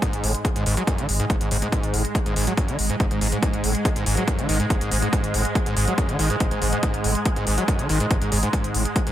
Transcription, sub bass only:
0.13 0.23 G#1 medium
0.23 0.34 G#1 medium
0.56 0.66 G#1 medium
0.66 0.77 G#1 medium
0.98 1.08 G#1 medium
1.09 1.19 G#1 loud
1.30 1.41 G#1 medium
1.41 1.51 G#1 medium
1.51 1.62 G#1 loud
1.84 1.93 G#1 medium
1.94 2.05 G#1 loud
2.26 2.36 G#1 medium
2.36 2.47 G#1 loud
2.68 2.78 G#1 medium
2.79 2.89 G#1 loud
3.00 3.10 G#1 medium
3.11 3.21 G#1 medium
3.21 3.32 G#1 loud
3.54 3.63 G#1 medium
3.64 3.75 G#1 loud
3.96 4.06 G#1 medium
4.06 4.17 G#1 loud
4.39 4.48 G#1 medium
4.49 4.60 G#1 loud
4.70 4.80 G#1 medium
4.81 4.91 G#1 medium
4.91 5.02 G#1 loud
5.24 5.33 G#1 medium
5.34 5.45 G#1 loud
5.66 5.76 G#1 medium
5.76 5.87 G#1 medium
6.09 6.18 G#1 medium
6.19 6.30 G#1 loud
6.40 6.51 G#1 medium
6.51 6.61 G#1 medium
6.62 6.72 G#1 loud
6.94 7.04 G#1 medium
7.04 7.15 G#1 loud
7.36 7.46 G#1 medium
7.47 7.58 G#1 loud
7.79 7.89 G#1 medium
7.89 8.00 G#1 loud
8.11 8.21 G#1 medium
8.22 8.31 G#1 medium
8.32 8.43 G#1 loud
8.64 8.74 G#1 medium
8.74 8.85 G#1 loud
9.07 9.12 G#1 medium

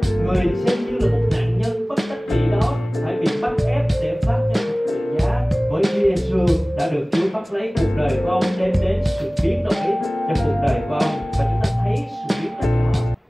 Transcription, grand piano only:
0.01 0.29 A#3 medium
0.01 0.30 C4 medium
0.01 0.30 F4 medium
0.01 0.31 A4 medium
0.33 1.36 A#3 medium
0.33 1.37 C4 medium
0.33 1.38 F4 medium
0.37 1.38 A4 medium
2.28 2.83 C4 medium
2.28 2.84 D4 medium
2.28 2.85 F4 medium
2.28 2.85 A4 loud
2.93 3.95 C4 medium
2.93 3.96 D4 medium
2.93 3.96 F4 medium
2.97 3.97 A4 medium
4.85 5.13 C4 medium
4.85 5.14 D4 medium
4.85 5.15 F4 medium
4.85 5.15 A4 medium
7.75 8.03 A#3 medium
7.75 8.04 C4 medium
7.75 8.05 F4 medium
7.75 8.05 A4 medium
8.08 9.11 A#3 medium
8.08 9.11 C4 medium
8.08 9.12 F4 medium
8.08 9.12 A4 medium
10.01 10.29 A#3 medium
10.01 10.29 C4 medium
10.01 10.30 F4 medium
10.05 10.31 A4 medium
10.34 10.62 A#3 medium
10.34 10.62 C4 medium
10.34 10.63 F4 medium
10.38 10.64 A#4 medium
10.67 11.69 A#3 medium
10.67 11.70 C4 medium
10.67 11.70 F4 medium
10.67 11.71 A4 medium
12.60 13.14 C4 medium
12.60 13.14 D4 medium
12.60 13.14 F4 medium
12.60 13.14 A4 medium

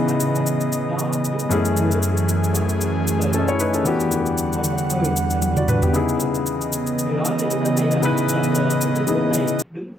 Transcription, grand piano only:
0.00 1.47 C#3 medium
0.00 1.47 B3 medium
0.00 1.47 D#4 medium
0.00 1.48 E4 medium
0.00 1.48 G#4 medium
1.49 3.55 F#2 medium
1.49 3.55 A3 medium
1.49 3.30 C#4 medium
1.49 3.30 E4 medium
1.49 3.31 G#4 medium
3.34 3.48 C#4 medium
3.34 3.47 A4 medium
3.48 3.60 E4 medium
3.48 3.59 C#5 medium
3.60 3.74 D#4 medium
3.60 3.73 B4 medium
3.75 3.99 C#4 soft
3.75 3.99 A4 medium
3.84 5.90 E3 medium
3.84 5.39 B3 medium
3.84 5.39 D4 medium
3.84 5.40 F#4 medium
3.84 5.40 G4 medium
5.57 5.68 F#4 medium
5.57 5.68 D5 medium
5.69 5.82 D4 medium
5.69 5.82 B4 medium
5.83 5.92 B3 medium
5.83 6.08 G4 medium
5.93 7.98 C#3 medium
5.93 7.99 B3 medium
5.93 7.99 D#4 medium
5.93 8.00 E4 medium
5.93 8.00 G#4 medium
8.02 9.05 C#3 medium
8.02 9.05 B3 medium
8.02 9.05 D#4 medium
8.02 9.06 E4 medium
8.02 9.06 B4 medium
9.07 9.62 C#3 medium
9.07 9.62 B3 medium
9.07 9.62 D#4 medium
9.07 9.62 E4 medium
9.07 9.62 G#4 medium

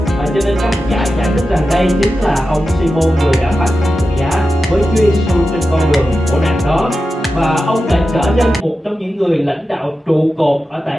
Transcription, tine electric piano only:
0.06 0.53 C#4 medium
0.06 0.53 F4 medium
0.06 0.54 G#4 medium
0.06 0.55 C5 loud
0.56 0.85 C#4 medium
0.56 0.86 F4 medium
0.56 0.87 G#4 medium
0.56 0.87 C5 medium
0.89 1.18 C#4 medium
0.89 1.19 F4 medium
0.89 1.19 G#4 medium
0.89 1.20 C5 medium
1.21 1.66 C#4 medium
1.21 1.67 F4 medium
1.21 1.67 G#4 medium
1.21 1.68 C5 loud
1.68 2.16 C#4 medium
1.68 2.17 F4 medium
1.68 2.17 G#4 medium
1.68 2.18 C5 medium
2.19 2.37 C#4 medium
2.19 2.37 F4 medium
2.19 2.38 G#4 medium
2.19 2.38 D#5 medium
2.66 3.14 C#4 medium
2.66 3.14 F4 medium
2.66 3.15 F#4 medium
2.66 3.15 A#4 medium
3.17 3.46 C#4 medium
3.17 3.47 F4 medium
3.17 3.47 F#4 medium
3.17 3.48 A#4 loud
3.49 3.79 C#4 medium
3.49 3.79 F4 medium
3.49 3.80 F#4 medium
3.49 3.81 A#4 medium
3.81 4.27 C#4 medium
3.81 4.27 F4 medium
3.81 4.28 F#4 medium
3.81 4.28 A#4 medium
4.29 4.77 C#4 medium
4.29 4.77 F4 medium
4.29 4.78 F#4 medium
4.29 4.79 G#4 medium
4.80 5.25 C#4 medium
4.80 5.25 F4 medium
4.80 5.26 F#4 medium
4.80 5.26 A#4 medium
5.27 5.74 C#4 medium
5.27 5.75 F4 medium
5.27 5.76 F#4 medium
5.27 5.76 A#4 medium
5.77 6.07 C#4 medium
5.77 6.08 F4 medium
5.77 6.08 F#4 medium
5.77 6.09 A#4 loud
6.10 6.39 C#4 medium
6.10 6.40 F4 medium
6.10 6.41 F#4 medium
6.10 6.41 A#4 medium
6.42 6.87 C#4 medium
6.42 6.88 F4 medium
6.42 6.89 F#4 medium
6.42 6.89 A#4 medium
6.90 7.38 C#4 medium
6.90 7.38 F4 medium
6.90 7.39 F#4 medium
6.90 7.39 G#4 medium
7.41 7.85 C#4 medium
7.41 7.86 F4 medium
7.41 7.87 F#4 medium
7.41 7.87 A#4 medium
7.87 8.35 D#4 medium
7.87 8.36 E4 medium
7.87 8.36 G#4 medium
7.87 8.37 B4 medium
8.38 8.60 D#4 medium
8.38 8.60 E4 medium
8.38 8.60 G#4 medium
8.38 8.60 B4 loud

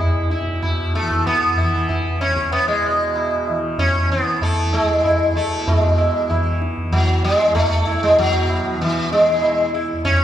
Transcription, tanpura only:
0.00 2.25 E2 medium
0.00 0.40 B2 medium
0.00 1.02 E3 medium
0.40 2.87 B2 medium
1.02 1.64 E3 medium
1.64 3.49 E3 medium
2.25 4.70 E2 soft
2.87 5.31 B2 medium
3.49 4.09 E3 medium
4.09 6.29 E3 medium
4.70 7.49 E2 medium
5.32 5.67 B2 soft
5.67 8.10 B2 medium
6.29 6.89 E3 medium
6.89 8.72 E3 medium
7.50 9.92 E2 medium
8.10 10.23 B2 medium
8.72 9.32 E3 medium
9.32 10.23 E3 medium
9.92 10.23 E2 medium

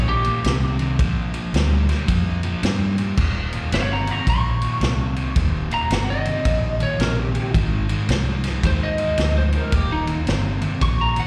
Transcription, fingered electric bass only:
0.00 0.28 A#1 loud
0.45 0.99 C2 medium
0.99 1.37 A#1 loud
1.54 1.92 D2 loud
2.08 2.46 F2 loud
2.63 3.01 G2 loud
3.18 3.55 D#1 medium
3.72 4.10 G1 medium
4.27 4.65 A#1 medium
4.81 5.19 C2 medium
5.36 5.74 D#1 medium
5.90 6.28 G1 medium
6.46 6.83 A#1 medium
6.98 7.37 A#1 medium
7.54 7.92 G#1 medium
8.09 8.47 C2 medium
8.63 9.01 D#2 loud
9.18 9.56 D2 medium
9.73 10.11 D#1 medium
10.27 10.65 G1 medium
10.81 11.19 A#1 medium

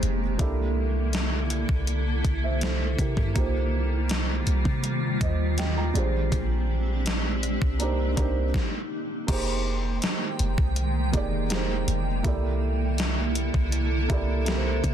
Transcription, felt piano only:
0.00 0.41 G#3 medium
0.00 0.42 C4 medium
0.00 0.41 D#4 medium
0.00 0.41 G4 medium
0.00 0.42 C5 loud
0.38 1.49 A#3 medium
0.38 1.50 D4 medium
0.38 1.50 E4 medium
0.38 1.51 G4 medium
0.42 1.52 A4 medium
2.44 2.61 C5 medium
2.44 2.61 E5 medium
2.62 2.98 A4 medium
2.62 2.97 C5 medium
3.00 3.17 G4 medium
3.00 3.17 A#4 medium
3.18 3.53 A4 medium
3.34 4.46 A#3 medium
3.34 4.46 D#4 medium
3.34 4.47 F4 medium
3.34 4.47 G4 medium
3.39 4.48 C5 loud
5.22 5.57 C5 medium
5.22 5.56 D#5 medium
5.59 5.76 D#5 medium
5.59 5.76 G5 medium
5.77 6.12 G5 medium
5.77 6.12 A#5 medium
5.94 7.13 G#3 medium
5.94 7.13 D4 medium
5.94 7.14 F4 medium
5.94 7.14 G4 medium
5.98 7.15 C5 loud
7.79 8.09 A#3 medium
7.79 8.10 D4 medium
7.79 8.10 D#4 medium
7.79 8.11 G4 medium
7.83 8.11 C5 medium
8.16 8.44 A#3 medium
8.16 8.45 D4 medium
8.16 8.45 D#4 medium
8.16 8.46 G4 medium
8.21 8.47 C5 medium
9.27 10.38 A#3 medium
9.27 10.39 D#4 medium
9.27 10.39 G4 medium
9.27 10.40 G#4 medium
9.32 10.41 C5 loud
11.12 11.40 A#3 medium
11.12 11.41 D#4 medium
11.12 11.42 G4 medium
11.12 11.42 G#4 medium
11.17 11.43 D5 loud
11.49 12.05 A#3 medium
11.49 12.06 D#4 medium
11.49 12.06 G4 medium
11.49 12.07 G#4 medium
11.54 12.08 C5 medium
12.23 13.35 A#3 medium
12.23 13.35 E4 medium
12.23 13.36 G4 medium
12.23 13.36 A4 medium
12.28 13.37 D5 loud
14.08 14.37 A#3 loud
14.08 14.37 E4 medium
14.08 14.38 G4 medium
14.08 14.39 A4 medium
14.13 14.39 D5 loud
14.45 14.93 A#3 medium
14.45 14.93 E4 medium
14.45 14.93 G4 medium
14.45 14.93 A4 medium
14.50 14.55 A#4 medium
14.56 14.93 C5 medium

